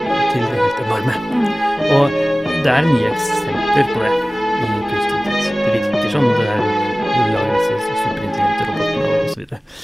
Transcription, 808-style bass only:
0, 0, Header, 1, 2, 480
1, 0, Start_track
1, 0, Tempo, 434783
1, 73, Time_signature, 4, 2, 24, 8
1, 10308, End_track
2, 0, Start_track
2, 0, Title_t, "808-style bass"
2, 0, Program_c, 0, 38
2, 73, Note_on_c, 0, 33, 103
2, 440, Note_on_c, 0, 49, 100
2, 457, Note_off_c, 0, 33, 0
2, 617, Note_on_c, 0, 33, 96
2, 633, Note_off_c, 0, 49, 0
2, 784, Note_off_c, 0, 33, 0
2, 1273, Note_on_c, 0, 33, 106
2, 1734, Note_off_c, 0, 33, 0
2, 1992, Note_on_c, 0, 28, 112
2, 2223, Note_off_c, 0, 28, 0
2, 2233, Note_on_c, 0, 28, 105
2, 2694, Note_off_c, 0, 28, 0
2, 2713, Note_on_c, 0, 40, 108
2, 3404, Note_off_c, 0, 40, 0
2, 3433, Note_on_c, 0, 35, 113
2, 3800, Note_on_c, 0, 32, 102
2, 3816, Note_off_c, 0, 35, 0
2, 3907, Note_off_c, 0, 32, 0
2, 3913, Note_on_c, 0, 37, 106
2, 4521, Note_on_c, 0, 35, 99
2, 4537, Note_off_c, 0, 37, 0
2, 4816, Note_on_c, 0, 37, 101
2, 4832, Note_off_c, 0, 35, 0
2, 5098, Note_off_c, 0, 37, 0
2, 5112, Note_on_c, 0, 37, 107
2, 5804, Note_off_c, 0, 37, 0
2, 5831, Note_on_c, 0, 32, 112
2, 6063, Note_off_c, 0, 32, 0
2, 6071, Note_on_c, 0, 32, 102
2, 6311, Note_on_c, 0, 44, 99
2, 6328, Note_off_c, 0, 32, 0
2, 6540, Note_off_c, 0, 44, 0
2, 6551, Note_on_c, 0, 44, 107
2, 6919, Note_on_c, 0, 51, 101
2, 6935, Note_off_c, 0, 44, 0
2, 7096, Note_on_c, 0, 44, 101
2, 7113, Note_off_c, 0, 51, 0
2, 7264, Note_off_c, 0, 44, 0
2, 7273, Note_on_c, 0, 44, 110
2, 7641, Note_on_c, 0, 30, 105
2, 7657, Note_off_c, 0, 44, 0
2, 7748, Note_off_c, 0, 30, 0
2, 7753, Note_on_c, 0, 33, 104
2, 8121, Note_on_c, 0, 49, 98
2, 8138, Note_off_c, 0, 33, 0
2, 8297, Note_on_c, 0, 33, 101
2, 8314, Note_off_c, 0, 49, 0
2, 8464, Note_off_c, 0, 33, 0
2, 8953, Note_on_c, 0, 33, 109
2, 9414, Note_off_c, 0, 33, 0
2, 9673, Note_on_c, 0, 28, 109
2, 9904, Note_off_c, 0, 28, 0
2, 9912, Note_on_c, 0, 28, 105
2, 10308, Note_off_c, 0, 28, 0
2, 10308, End_track
0, 0, End_of_file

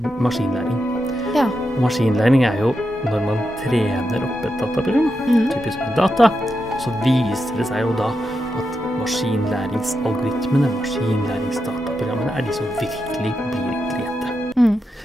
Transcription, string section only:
0, 0, Header, 1, 2, 480
1, 0, Start_track
1, 0, Key_signature, 4, "minor"
1, 0, Tempo, 606061
1, 35, Time_signature, 4, 2, 24, 8
1, 11501, End_track
2, 0, Start_track
2, 0, Title_t, "String section"
2, 0, Program_c, 0, 48
2, 28, Note_on_c, 0, 71, 69
2, 32, Note_on_c, 0, 52, 60
2, 34, Note_on_c, 0, 61, 54
2, 1932, Note_off_c, 0, 71, 0
2, 1935, Note_off_c, 0, 61, 0
2, 1955, Note_on_c, 0, 80, 73
2, 3842, Note_off_c, 0, 52, 0
2, 3878, Note_on_c, 0, 57, 55
2, 3882, Note_on_c, 0, 49, 64
2, 5763, Note_off_c, 0, 80, 0
2, 5777, Note_off_c, 0, 57, 0
2, 5779, Note_off_c, 0, 49, 0
2, 5800, Note_on_c, 0, 59, 62
2, 5801, Note_on_c, 0, 51, 63
2, 5805, Note_on_c, 0, 69, 70
2, 7698, Note_off_c, 0, 59, 0
2, 7699, Note_off_c, 0, 51, 0
2, 7701, Note_off_c, 0, 69, 0
2, 7720, Note_on_c, 0, 71, 73
2, 7721, Note_on_c, 0, 61, 57
2, 7722, Note_on_c, 0, 52, 62
2, 9618, Note_off_c, 0, 71, 0
2, 9619, Note_off_c, 0, 61, 0
2, 9637, Note_on_c, 0, 80, 70
2, 11501, Note_off_c, 0, 52, 0
2, 11501, Note_off_c, 0, 80, 0
2, 11501, End_track
0, 0, End_of_file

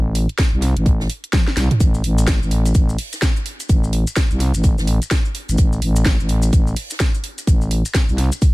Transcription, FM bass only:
0, 0, Header, 1, 2, 480
1, 0, Start_track
1, 0, Key_signature, 0, "minor"
1, 0, Tempo, 472441
1, 1833, Time_signature, 4, 2, 24, 8
1, 8672, End_track
2, 0, Start_track
2, 0, Title_t, "FM bass"
2, 0, Program_c, 0, 39
2, 0, Note_on_c, 0, 33, 96
2, 275, Note_off_c, 0, 33, 0
2, 538, Note_on_c, 0, 36, 97
2, 755, Note_off_c, 0, 36, 0
2, 778, Note_on_c, 0, 33, 94
2, 1098, Note_off_c, 0, 33, 0
2, 1593, Note_on_c, 0, 36, 97
2, 1715, Note_off_c, 0, 36, 0
2, 1832, Note_on_c, 0, 33, 99
2, 2058, Note_off_c, 0, 33, 0
2, 2073, Note_on_c, 0, 33, 99
2, 2435, Note_off_c, 0, 33, 0
2, 2458, Note_on_c, 0, 33, 100
2, 2778, Note_off_c, 0, 33, 0
2, 2792, Note_on_c, 0, 33, 100
2, 3017, Note_off_c, 0, 33, 0
2, 3753, Note_on_c, 0, 33, 94
2, 4115, Note_off_c, 0, 33, 0
2, 4378, Note_on_c, 0, 36, 96
2, 4595, Note_off_c, 0, 36, 0
2, 4618, Note_on_c, 0, 33, 93
2, 4835, Note_off_c, 0, 33, 0
2, 4858, Note_on_c, 0, 33, 98
2, 5075, Note_off_c, 0, 33, 0
2, 5579, Note_on_c, 0, 33, 98
2, 5658, Note_off_c, 0, 33, 0
2, 5672, Note_on_c, 0, 33, 95
2, 5898, Note_off_c, 0, 33, 0
2, 5913, Note_on_c, 0, 33, 98
2, 6275, Note_off_c, 0, 33, 0
2, 6298, Note_on_c, 0, 33, 93
2, 6618, Note_off_c, 0, 33, 0
2, 6633, Note_on_c, 0, 33, 98
2, 6858, Note_off_c, 0, 33, 0
2, 7593, Note_on_c, 0, 33, 94
2, 7955, Note_off_c, 0, 33, 0
2, 8218, Note_on_c, 0, 36, 94
2, 8435, Note_off_c, 0, 36, 0
2, 8672, End_track
0, 0, End_of_file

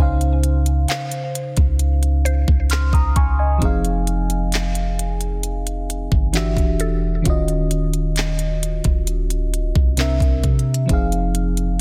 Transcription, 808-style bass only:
0, 0, Header, 1, 2, 480
1, 0, Start_track
1, 0, Tempo, 909091
1, 1911, Time_signature, 4, 2, 24, 8
1, 6234, End_track
2, 0, Start_track
2, 0, Title_t, "808-style bass"
2, 0, Program_c, 0, 38
2, 0, Note_on_c, 0, 37, 109
2, 453, Note_off_c, 0, 37, 0
2, 832, Note_on_c, 0, 37, 106
2, 1293, Note_off_c, 0, 37, 0
2, 1310, Note_on_c, 0, 37, 105
2, 1541, Note_off_c, 0, 37, 0
2, 1548, Note_on_c, 0, 37, 97
2, 1665, Note_off_c, 0, 37, 0
2, 1671, Note_on_c, 0, 37, 105
2, 1902, Note_off_c, 0, 37, 0
2, 1912, Note_on_c, 0, 29, 113
2, 3211, Note_off_c, 0, 29, 0
2, 3231, Note_on_c, 0, 31, 96
2, 3462, Note_off_c, 0, 31, 0
2, 3469, Note_on_c, 0, 28, 101
2, 3816, Note_off_c, 0, 28, 0
2, 3833, Note_on_c, 0, 27, 112
2, 4651, Note_off_c, 0, 27, 0
2, 4674, Note_on_c, 0, 27, 104
2, 5134, Note_off_c, 0, 27, 0
2, 5152, Note_on_c, 0, 36, 102
2, 5382, Note_off_c, 0, 36, 0
2, 5389, Note_on_c, 0, 36, 100
2, 5506, Note_off_c, 0, 36, 0
2, 5513, Note_on_c, 0, 48, 105
2, 5742, Note_off_c, 0, 48, 0
2, 5753, Note_on_c, 0, 29, 107
2, 6234, Note_off_c, 0, 29, 0
2, 6234, End_track
0, 0, End_of_file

